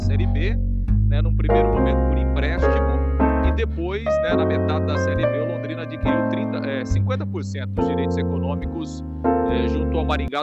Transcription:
0.02 upright bass F#1
0.88 upright bass G#1
1.49 grand piano G#3 A#3 F4 F#4 A#4 F5
1.73 upright bass C2, grand piano C5
1.77 grand piano C4
2.57 upright bass C#2, grand piano C5
2.62 grand piano C#4 G#4 A#4 C#5
3.19 grand piano A3 C4 D#4 A4
3.43 upright bass D2
4.06 grand piano D#5
4.28 upright bass F#2, grand piano A3 C4 D#4 F#4
4.95 grand piano C5
5.16 upright bass A#2
5.23 grand piano D5
6.03 upright bass A2, grand piano A3 C4 D#4 A4
6.08 grand piano C5
6.90 upright bass G2
7.77 upright bass F2, grand piano A#3 C4 F4 A4
8.62 upright bass D#2
9.24 grand piano A#3 C4 F4 A4
9.48 upright bass D2

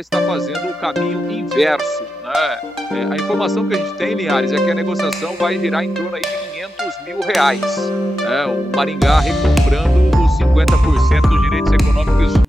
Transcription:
0.12 tine electric piano F3 D4 C5, synth pluck D5
0.55 synth pluck F5
0.83 tine electric piano D4 C5
0.96 tine electric piano F3 D4 F4, synth pluck C5
1.51 synth pluck C5
1.79 synth pluck D5
2.35 synth pluck F5
2.63 tine electric piano D4 A#4
2.77 tine electric piano D4 A#4, synth pluck G5
2.91 tine electric piano G3 D4 A#4
3.18 synth pluck D5
3.33 tine electric piano G3 D4 A#4
3.74 synth pluck D5
4.02 tine electric piano G3 D4 C5
4.29 tine electric piano G3 F4 C5, synth pluck C5
4.57 synth pluck C5
4.99 synth pluck D5
5.13 finger snap
5.28 tine electric piano F4 C5
5.40 tine electric piano G3 F4 C5, synth pluck C5
5.96 synth pluck C5
6.24 synth pluck D5, finger snap
6.79 synth pluck F5
7.07 tine electric piano F4 C5
7.22 tine electric piano F4 C5, synth pluck G5
7.35 tine electric piano G3 F4 A4, finger snap
7.63 synth pluck D5
7.77 tine electric piano G3 F4 C5
8.18 synth pluck D5
8.46 tine electric piano G3 F4 C5
8.74 tine electric piano G3 F4 C5, synth pluck C5
9.01 fm bass D2, tine electric piano F3 D4 C5, synth bell F5, kick, crash
9.29 tine electric piano F3 D4 D5
9.44 fm bass D2
9.57 synth bell F5, finger snap, kick
9.85 fm bass C2, tine electric piano F3 D4 C5
10.13 fm bass D2, synth bell A5, kick
10.40 fm bass C2, tine electric piano F3 D4 C5
10.68 synth bell C6, finger snap, kick
10.83 fm bass D2
10.96 fm bass C2, synth bell C6
11.11 fm bass D2
11.24 fm bass G1, tine electric piano G3 D4 A#4, synth bell D6, kick
11.51 tine electric piano G3 D4 E4
11.66 fm bass G1
11.79 finger snap, kick
12.07 fm bass F1, tine electric piano G3 D4 A#4
12.35 fm bass G1, kick

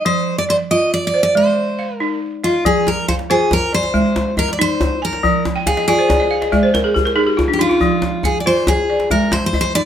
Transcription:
Already playing: balafon D#5
0.05 balafon F3, steel-string acoustic guitar C5
0.38 steel-string acoustic guitar D5
0.49 steel-string acoustic guitar C5, balafon D5
0.71 balafon F4, steel-string acoustic guitar D#5
0.94 steel-string acoustic guitar D5
1.07 steel-string acoustic guitar D5
1.14 balafon C5
1.23 steel-string acoustic guitar D5
1.35 balafon G#3, steel-string acoustic guitar C5
1.79 balafon F5
1.96 steel-string acoustic guitar A#4
2.00 balafon D#4
2.44 steel-string acoustic guitar F4, balafon D#5
2.65 balafon F3, steel-string acoustic guitar G#4, djembe bass
2.76 djembe slap
2.87 steel-string acoustic guitar A#4, djembe slap, djembe tone
3.08 steel-string acoustic guitar C5, balafon F5, djembe bass
3.19 djembe slap
3.30 balafon F4 C5, steel-string acoustic guitar G#4
3.51 steel-string acoustic guitar A#4, djembe slap, djembe bass
3.73 steel-string acoustic guitar C5, balafon D5
3.83 djembe slap
3.94 balafon G#3, djembe bass
4.16 djembe slap, djembe tone
4.37 steel-string acoustic guitar A#4, balafon D#5, djembe bass
4.48 djembe slap
4.53 steel-string acoustic guitar D5
4.59 balafon D#4, steel-string acoustic guitar C5, djembe slap
4.81 djembe slap, djembe tone, djembe bass
5.02 steel-string acoustic guitar A#4, balafon G#5
5.13 djembe slap
5.23 balafon F3, djembe bass
5.34 djembe slap
5.45 djembe slap, djembe tone
5.56 balafon G5
5.66 steel-string acoustic guitar G#4, balafon F5, djembe slap, djembe bass
5.77 balafon D#5, djembe slap
5.88 balafon F4 D5, steel-string acoustic guitar G#4, djembe slap
5.99 balafon C5
6.09 balafon D5, djembe slap, djembe tone, djembe bass
6.20 balafon D#5
6.31 balafon F5
6.42 balafon D#5, djembe slap
6.52 balafon G#3 D5, djembe bass
6.63 balafon C5
6.74 balafon A#4, djembe slap, djembe tone
6.84 balafon G#4
6.94 balafon G4, djembe bass
7.05 balafon A#4, djembe slap
7.16 balafon D#4 G#4, djembe slap
7.27 balafon G4
7.37 balafon F4, djembe slap, djembe bass
7.48 balafon D4
7.53 steel-string acoustic guitar G4
7.59 balafon D#4, steel-string acoustic guitar F4
7.69 balafon F4, djembe slap
7.81 balafon F3, djembe bass
7.92 djembe slap
8.02 djembe slap, djembe tone
8.23 steel-string acoustic guitar G#4, balafon F5, djembe slap, djembe bass
8.40 steel-string acoustic guitar D5
8.46 balafon F4 C5, steel-string acoustic guitar C5
8.67 steel-string acoustic guitar G#4, djembe slap, djembe tone, djembe bass
8.90 balafon D5
9.00 djembe slap
9.10 balafon G#3, steel-string acoustic guitar A#4, djembe bass
9.32 steel-string acoustic guitar C5, djembe slap, djembe tone
9.46 steel-string acoustic guitar C5
9.53 balafon D#5, djembe bass
9.61 steel-string acoustic guitar C5, djembe slap
9.75 balafon D#4, steel-string acoustic guitar D5, djembe slap

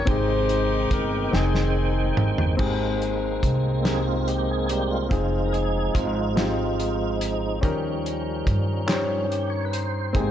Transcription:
0.05 upright bass G#1, grand piano C3 G#3 C4 D#4 G4, tonewheel organ D#3 G#3 C4 G5, saxophone section D#4 G4 C5, kick, closed hi-hat
0.49 closed hi-hat
0.91 upright bass G1, saxophone section A#4, kick, closed hi-hat
1.31 upright bass F1, grand piano C4 D#4 G#4 G5, saxophone section C4 D#4 G#4, snare
1.55 snare
2.17 upright bass G1, mid tom
2.38 floor tom
2.57 upright bass G#1, grand piano G#2 C4 D#4 G4 G#4, tonewheel organ G#3 A#3 C4, kick, crash
3.02 closed hi-hat
3.43 upright bass C2, kick, closed hi-hat
3.83 grand piano C4 D#4 G4 A#4, snare, closed hi-hat
3.87 tonewheel organ G#4
4.07 tonewheel organ F4
4.28 tonewheel organ G4, closed hi-hat
4.50 tonewheel organ G#4
4.69 tonewheel organ G3 A#3 C4 G4, closed hi-hat
4.91 tonewheel organ F4
5.09 upright bass F1, tonewheel organ F3 G#3 D#4, grand piano C4 D#4 F4 G#4, kick, closed hi-hat
5.46 tonewheel organ A#4
5.53 tonewheel organ G#4, closed hi-hat
5.94 upright bass G#1, tonewheel organ F4, kick, closed hi-hat
6.36 grand piano C4 D#4 F4 G4, snare, closed hi-hat
6.80 closed hi-hat
7.21 closed hi-hat
7.61 upright bass D#2, grand piano D#3 C#4 D#4 G4 A#4, tonewheel organ F3 G3 C#4, kick, closed hi-hat
8.06 closed hi-hat
8.47 upright bass G2, kick, closed hi-hat
8.86 tonewheel organ F3 G3 C#4, grand piano C#4 D#4 G4 C5, snare, clap, closed hi-hat
8.96 grand piano C#5
9.30 tonewheel organ G4, closed hi-hat
9.50 tonewheel organ C#5
9.65 tonewheel organ B4
9.73 tonewheel organ C5, closed hi-hat
10.13 upright bass G#1, grand piano G#2 C4 D#4 G4 G#4, tonewheel organ G#3 A#3 C4, kick, closed hi-hat

